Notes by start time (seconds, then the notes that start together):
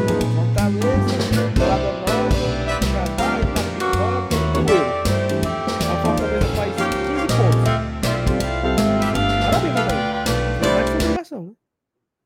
Already playing: B4
0.06 E2 C#3 F3 A#3 C4 D#4 G#4, ride
0.20 A#2, kick, ride
0.58 G#2, kick, hi-hat pedal, ride
0.80 F3 A3 B3 D4 G4 B4, ride
0.94 G2
1.07 snare
1.20 snare
1.30 A2, snare, hi-hat pedal
1.36 A3 D4 F4 B4
1.56 C3 A3 D4 E4 G4 A4 C5, muted upright bass stroke, kick, crash
1.60 G3 D4
1.69 C2, kick
1.92 muted upright bass stroke
2.06 A1 A3 D4 G4 B4 D5 E5, kick, snare, hi-hat pedal, ride
2.11 G3 D4 E4 B4
2.31 B3 E4 G4 D5, kick, crash
2.43 B1
2.67 B4 C5 D5 E5
2.81 C2 G3 E4 B4, kick, snare, hi-hat pedal, ride
2.86 D4
3.06 ride
3.18 D2 G3 C4 D4 F4 G4 A4 A#4 F5, kick, ride
3.22 F3 A3 A#4
3.42 F3 D4 G4, kick
3.47 A#3
3.56 F2, kick, snare, hi-hat pedal, ride
3.80 E3 A#3 C#4 F#4, ride
3.93 F#2, kick, ride
4.30 D#2 A#3 E4 F#4 C#5, kick, snare, hi-hat pedal, ride
4.53 E3 A3 A#3 D4 E4 F#4 G4 C#5, ride
4.67 F2 C4 F4 G4 A4 D5 E5, kick, ride
5.05 G2 A3 E4 G4 C5, kick, snare, hi-hat pedal, ride
5.29 E3 A3 D4 G4, ride
5.42 F2 C4 G4 A4 E5, kick, ride
5.67 snare
5.80 E2 C4 G4 A4 D5, kick, snare, hi-hat pedal, ride
6.03 F3 A#3 D#4 F4, ride
6.17 D#2 A#3 F4 G4 C5, kick, ride
6.29 C#2
6.40 A#1 G3 C#4 F4 A4, kick, crash
6.53 F2, hi-hat pedal
6.77 F3 A#3 C#4 D#4 G4 C5 C#5 F5, ride
6.91 C#2, kick, ride
7.15 G4 C5 C#5 F5
7.28 A#1 C#4 G4 A#4 D#5, kick, snare, hi-hat pedal, ride
7.50 G3 C4 F4 A4, ride
7.65 D2 C4 F4 A4 E5, kick, ride
8.02 B1 C4 F4 A4 C5 D5 E5, kick, snare, hi-hat pedal, ride
8.26 G3 C4 F4 A4, kick, ride
8.40 C2 C4 E4 A4 F5, kick, ride
8.63 G3 C4 E4 F4 A4 F5
8.77 G#1 C4 F4 A4 E5, kick, snare, hi-hat pedal, ride
9.00 G4 A4 B4 E5, ride
9.13 G1 A3 D4 G4 A4 B4 F5, kick, ride
9.28 snare
9.40 snare
9.51 B1 C4 F4 A4 E5, kick, snare, hi-hat pedal, ride
9.74 D4 G4 A4 B4 F5, ride
9.88 D2 F4 B4 D5 G5, kick, ride
10.13 F4 B4 D5 G5
10.26 B1 A3 D4 F4 B4, kick, snare, hi-hat pedal, ride
10.61 C2 G3 A3 D4 E4 G4 B4 C5 D5, kick, ride
10.65 D4 E4
10.87 ride
11.00 D2 G3 D4 E4 B4, kick, snare, hi-hat pedal, ride